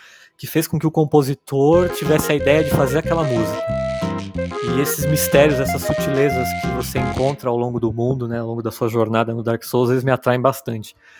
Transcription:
1.73 1.86 F1 medium
1.73 1.92 C5 medium
1.73 high conga soft
1.73 long guiro medium
1.89 1.95 C4 medium
1.89 1.95 F4 medium
1.89 1.95 G#4 medium
1.89 2.22 G#4 medium
2.05 2.28 C4 medium
2.05 2.28 F4 medium
2.05 2.29 G#4 medium
2.05 high conga medium
2.05 short guiro medium
2.22 2.30 A#4 medium
2.22 short guiro medium
2.39 2.65 F1 medium
2.39 2.85 C5 medium
2.39 high conga soft
2.39 long guiro medium
2.71 2.97 C2 medium
2.71 2.88 C4 medium
2.71 2.88 F4 medium
2.71 2.88 A#4 medium
2.71 high conga medium
2.71 short guiro medium
2.87 2.96 A#4 medium
2.87 short guiro medium
3.03 3.17 C2 medium
3.03 3.13 C5 medium
3.03 high conga soft
3.03 long guiro medium
3.20 3.26 C4 medium
3.20 3.26 E4 medium
3.20 3.26 G4 medium
3.20 3.57 D#5 medium
3.36 3.59 C4 medium
3.36 3.59 E4 medium
3.36 3.59 A#4 medium
3.36 high conga medium
3.36 short guiro medium
3.53 4.20 E5 loud
3.53 short guiro medium
3.69 3.95 C2 medium
3.69 high conga soft
3.69 long guiro medium
4.01 4.29 G2 medium
4.01 4.19 C4 medium
4.01 4.19 E4 medium
4.01 4.19 A#4 medium
4.01 high conga medium
4.01 short guiro medium
4.18 short guiro medium
4.34 4.48 F2 medium
4.34 4.44 C5 medium
4.34 high conga soft
4.34 long guiro medium
4.51 4.57 C4 medium
4.51 4.57 F4 medium
4.51 4.57 G#4 medium
4.51 4.83 G#4 medium
4.67 4.90 C4 medium
4.67 4.90 F4 medium
4.67 4.91 G4 medium
4.67 high conga medium
4.67 short guiro medium
4.84 4.93 A#4 medium
4.84 short guiro medium
5.00 5.26 F2 medium
5.00 5.47 C5 loud
5.00 high conga soft
5.00 long guiro medium
5.32 5.59 C2 medium
5.32 5.50 C4 medium
5.32 5.50 F4 medium
5.32 5.50 G#4 medium
5.32 high conga medium
5.32 short guiro medium
5.50 5.66 D#5 medium
5.50 short guiro medium
5.65 5.79 F2 medium
5.65 5.75 F5 medium
5.65 high conga soft
5.65 long guiro medium
5.81 5.87 C4 medium
5.81 5.87 F4 medium
5.81 5.88 G#4 medium
5.81 6.14 D#5 loud
5.97 6.21 C4 medium
5.97 6.21 F4 medium
5.97 6.21 G4 medium
5.97 high conga medium
5.97 short guiro medium
6.14 6.77 F5 medium
6.14 short guiro medium
6.30 6.57 F2 medium
6.30 high conga soft
6.30 long guiro medium
6.63 6.90 C2 medium
6.63 6.81 C4 medium
6.63 6.81 F4 medium
6.63 6.81 G4 medium
6.63 high conga medium
6.63 short guiro medium
6.80 short guiro medium
6.96 7.12 F1 medium
6.96 7.12 C4 medium
6.96 7.12 F4 medium
6.96 7.12 G#4 medium
6.96 7.12 F5 medium
6.96 low conga medium
6.96 long guiro medium

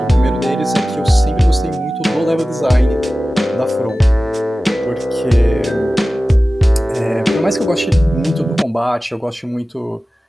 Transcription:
0.08 0.72 B2 loud
0.08 2.67 F#3 medium
0.08 2.65 B3 medium
0.08 0.17 D4 soft
0.08 0.25 A5 loud
0.08 kick loud
0.08 closed hi-hat medium
0.12 2.69 D#4 medium
0.12 2.68 A4 medium
0.42 1.10 G5 loud
0.42 closed hi-hat medium
0.42 shaker medium
0.75 1.37 G2 medium
0.75 snare loud
0.75 closed hi-hat medium
1.08 2.09 F#5 loud
1.08 kick medium
1.08 shaker medium
1.39 1.77 F#2 medium
1.39 kick medium
1.39 closed hi-hat medium
1.72 shaker soft
2.04 2.36 A2 medium
2.04 2.73 B4 medium
2.04 snare loud
2.04 closed hi-hat medium
2.38 2.72 B2 medium
2.38 shaker medium
2.69 3.32 D2 loud
2.69 5.27 C4 medium
2.69 5.27 E4 medium
2.69 5.28 G4 medium
2.69 3.05 A4 medium
2.69 kick medium
2.69 closed hi-hat loud
2.73 5.29 A4 medium
3.03 3.19 B4 medium
3.03 closed hi-hat medium
3.03 shaker medium
3.36 3.85 G2 loud
3.36 3.85 C5 medium
3.36 snare loud
3.36 closed hi-hat medium
3.69 shaker medium
3.88 3.93 A2 medium
3.88 4.69 A4 medium
4.00 4.68 A2 loud
4.00 kick medium
4.00 closed hi-hat medium
4.34 shaker medium
4.65 5.28 C2 medium
4.65 5.28 B4 medium
4.65 snare loud
4.65 closed hi-hat medium
5.00 shaker medium
5.29 5.93 D2 loud
5.29 7.22 C4 medium
5.29 7.23 E4 medium
5.29 7.24 G4 medium
5.29 kick loud
5.29 closed hi-hat medium
5.34 5.48 A4 medium
5.34 7.24 B4 medium
5.64 7.25 G4 medium
5.64 closed hi-hat medium
5.64 shaker medium
5.97 6.34 C2 medium
5.97 snare loud
5.97 closed hi-hat medium
6.29 kick medium
6.29 shaker medium
6.61 7.24 A2 medium
6.61 kick medium
6.61 closed hi-hat loud
6.94 shaker soft
7.26 7.89 E2 loud
7.26 7.92 D4 medium
7.26 7.92 F#4 medium
7.26 7.93 G4 medium
7.26 7.36 A#4 medium
7.26 snare loud
7.26 closed hi-hat medium
7.36 7.96 B4 medium
7.60 shaker medium
7.92 8.54 E2 medium
7.92 8.63 D3 medium
7.92 8.63 E3 medium
7.92 8.63 F#3 soft
7.92 kick loud
7.92 closed hi-hat loud
8.25 closed hi-hat medium
8.25 shaker medium
8.58 8.63 F#2 medium
8.58 snare loud
8.58 closed hi-hat medium

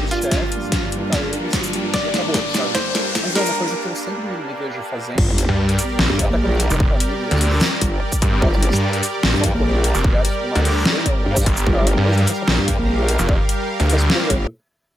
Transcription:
0.00 5.14 G2 medium
0.00 5.14 G3 medium
0.00 5.14 A#3 medium
0.00 5.14 D4 medium
0.00 riser medium
0.11 1.86 F4 medium
0.11 closed hi-hat medium
0.22 shaker medium
0.31 kick loud
0.31 snare medium
0.31 closed hi-hat medium
0.52 closed hi-hat soft
0.72 kick loud
0.72 snare medium
0.72 closed hi-hat medium
0.92 closed hi-hat medium
1.13 kick medium
1.13 snare medium
1.13 closed hi-hat medium
1.33 closed hi-hat medium
1.53 kick medium
1.53 snare medium
1.53 closed hi-hat medium
1.64 shaker medium
1.73 closed hi-hat medium
1.94 2.67 D5 loud
1.94 kick loud
1.94 snare medium
1.94 closed hi-hat medium
2.14 snare medium
2.14 closed hi-hat medium
2.34 kick loud
2.34 snare medium
2.34 closed hi-hat medium
2.54 snare medium
2.54 closed hi-hat medium
2.54 shaker medium
2.75 3.28 C5 medium
2.75 kick medium
2.75 snare medium
2.75 closed hi-hat medium
2.95 snare medium
2.95 closed hi-hat medium
3.15 kick medium
3.15 snare medium
3.15 closed hi-hat medium
3.35 3.56 A#4 medium
3.35 snare medium
3.35 closed hi-hat medium
3.46 shaker medium
5.18 5.47 G1 loud
5.18 14.48 G3 medium
5.18 14.48 G4 medium
5.18 14.48 A#4 medium
5.18 11.65 D5 medium
5.18 kick loud
5.18 crash loud
5.18 sub drop medium
5.38 closed hi-hat medium
5.49 5.77 G2 loud
5.69 closed hi-hat soft
5.79 open hi-hat loud
5.79 shaker medium
5.99 6.08 A#1 loud
5.99 snare loud
6.10 6.28 G2 loud
6.19 kick medium
6.19 closed hi-hat medium
6.30 6.69 A#1 loud
6.60 closed hi-hat medium
6.70 6.89 F1 loud
6.70 shaker medium
6.80 kick loud
7.00 closed hi-hat medium
7.31 7.60 D2 medium
7.31 closed hi-hat soft
7.41 open hi-hat loud
7.61 snare loud
7.81 8.00 G1 medium
7.81 kick medium
7.81 closed hi-hat medium
8.12 kick medium
8.12 shaker medium
8.22 8.41 G2 loud
8.22 kick loud
8.22 closed hi-hat medium
8.42 8.71 G1 loud
8.42 kick loud
8.63 closed hi-hat medium
8.73 9.01 G2 loud
8.93 closed hi-hat soft
9.03 open hi-hat medium
9.03 shaker medium
9.23 9.32 A#1 loud
9.23 snare loud
9.34 9.52 G2 loud
9.44 kick medium
9.44 closed hi-hat medium
9.54 9.93 A#1 loud
9.84 closed hi-hat medium
9.95 10.13 F1 loud
9.95 shaker medium
10.04 kick loud
10.25 closed hi-hat medium
10.55 10.84 D2 loud
10.55 closed hi-hat soft
10.65 open hi-hat medium
10.85 snare loud
11.06 kick medium
11.06 closed hi-hat medium
11.26 11.45 G2 loud
11.37 kick medium
11.37 shaker medium
11.46 11.65 G1 loud
11.46 kick loud
11.46 closed hi-hat medium
11.57 shaker medium
11.67 11.96 G1 loud
11.67 14.48 F5 medium
11.67 kick loud
11.87 closed hi-hat medium
11.97 12.26 G2 loud
12.18 closed hi-hat soft
12.27 open hi-hat medium
12.27 shaker medium
12.48 12.56 A#1 loud
12.48 snare loud
12.58 12.77 G2 loud
12.68 kick medium
12.68 closed hi-hat medium
12.78 13.17 A#1 loud
13.08 closed hi-hat medium
13.19 13.38 F1 loud
13.19 shaker medium
13.29 kick loud
13.49 closed hi-hat medium
13.80 14.08 D2 loud
13.80 closed hi-hat soft
13.90 open hi-hat medium
14.10 snare loud
14.30 14.48 G1 loud
14.30 kick medium
14.30 closed hi-hat medium

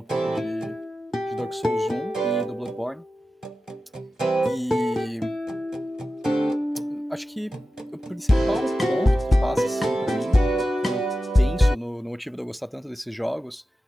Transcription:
0.09 0.34 A2 medium
0.09 0.35 E3 medium
0.09 0.36 G3 medium
0.09 0.36 C4 medium
0.09 0.36 E4 medium
0.09 0.36 A4 medium
0.35 0.56 A2 soft
0.35 0.57 E3 soft
0.35 0.57 G3 soft
0.35 1.09 E4 medium
0.61 0.81 A2 soft
0.61 0.82 E3 medium
0.61 0.83 G3 medium
1.14 1.64 G4 medium
1.38 1.58 A2 soft
1.38 1.59 E3 soft
1.38 1.59 G3 soft
1.63 1.84 A2 soft
1.63 1.84 E3 soft
1.63 1.85 G3 medium
1.63 1.88 A4 medium
1.88 2.09 A2 soft
1.88 2.10 E3 soft
1.88 2.10 G3 soft
1.88 3.90 G4 medium
2.15 2.39 G3 medium
2.15 2.41 D4 medium
2.15 2.41 F4 medium
2.15 2.41 B4 medium
2.40 2.61 G3 soft
2.40 2.62 D4 soft
2.65 2.86 G3 medium
2.65 2.87 D4 medium
3.43 3.63 G3 medium
3.43 3.64 D4 medium
3.67 3.88 G3 medium
3.67 3.90 D4 medium
3.94 4.14 C3 soft
3.94 4.15 E3 soft
3.94 4.15 G3 soft
4.19 4.44 C3 medium
4.19 4.45 E3 medium
4.19 4.45 G3 medium
4.19 4.46 C4 medium
4.19 4.46 E4 medium
4.19 4.46 B4 medium
4.45 4.66 C3 soft
4.45 4.66 E3 soft
4.45 4.67 G3 soft
4.45 4.52 B4 medium
4.71 4.91 C3 medium
4.71 4.92 E3 medium
4.71 4.92 G3 medium
4.71 4.95 A4 medium
4.96 5.03 G4 medium
5.22 6.25 E4 medium
5.47 5.68 C3 soft
5.47 5.68 E3 soft
5.47 5.69 G3 soft
5.72 5.93 C3 soft
5.72 5.94 E3 soft
5.72 5.95 G3 medium
5.98 6.19 C3 soft
5.98 6.20 E3 soft
5.98 6.20 G3 medium
6.24 6.48 D3 medium
6.24 6.50 A3 medium
6.24 6.50 C4 medium
6.24 7.74 D4 medium
6.24 6.50 G4 medium
6.24 6.51 A4 medium
6.50 6.70 D3 soft
6.50 6.71 A3 medium
6.75 6.96 D3 medium
6.75 6.97 A3 medium
7.52 7.72 D3 soft
7.52 7.74 A3 soft
7.77 7.98 D3 medium
7.77 7.99 A3 medium
8.03 8.24 D3 soft
8.03 8.25 A3 soft
8.29 8.55 A2 medium
8.29 8.55 E3 medium
8.29 8.55 G3 medium
8.29 8.55 C4 medium
8.29 8.54 E4 medium
8.29 8.83 E4 medium
8.29 8.53 A4 medium
8.29 kick loud
8.29 crash medium
8.54 8.79 G3 soft
8.54 8.80 C4 soft
8.54 8.80 E4 medium
8.54 8.80 A4 soft
8.54 shaker soft
8.67 shaker medium
8.80 9.59 G3 medium
8.80 9.57 C4 medium
8.80 9.57 E4 medium
8.80 9.06 F#4 medium
8.80 9.56 A4 medium
8.80 cross-stick loud
8.80 shaker medium
9.06 9.13 G4 medium
9.06 kick medium
9.06 shaker medium
9.19 shaker soft
9.31 9.57 G4 medium
9.31 kick medium
9.31 shaker medium
9.57 9.81 G3 soft
9.57 9.82 C4 soft
9.57 9.82 E4 medium
9.57 9.83 A4 medium
9.57 9.64 B4 medium
9.57 shaker soft
9.69 shaker soft
9.82 10.08 G3 medium
9.82 10.08 C4 medium
9.82 10.07 E4 medium
9.82 10.08 A4 medium
9.82 10.06 A4 medium
9.82 cross-stick loud
9.82 shaker medium
10.08 10.32 G3 soft
10.08 10.33 C4 soft
10.08 10.34 E4 soft
10.08 10.15 G4 medium
10.08 10.33 A4 medium
10.08 shaker medium
10.21 shaker soft
10.33 10.59 G3 medium
10.33 10.59 D4 medium
10.33 10.59 F#4 medium
10.33 11.07 F#4 medium
10.33 10.57 B4 medium
10.33 kick loud
10.33 shaker medium
10.58 10.84 D4 soft
10.58 10.84 F#4 soft
10.58 10.84 B4 medium
10.58 shaker medium
10.84 11.65 G3 medium
10.84 11.61 D4 medium
10.84 11.60 F#4 medium
10.84 11.60 B4 medium
10.84 cross-stick loud
10.84 shaker medium
11.10 shaker medium
11.23 shaker soft
11.35 kick medium
11.35 shaker medium
11.60 11.75 D4 medium
11.60 11.75 F#4 medium
11.60 11.75 B4 medium
11.60 kick medium
11.60 shaker soft

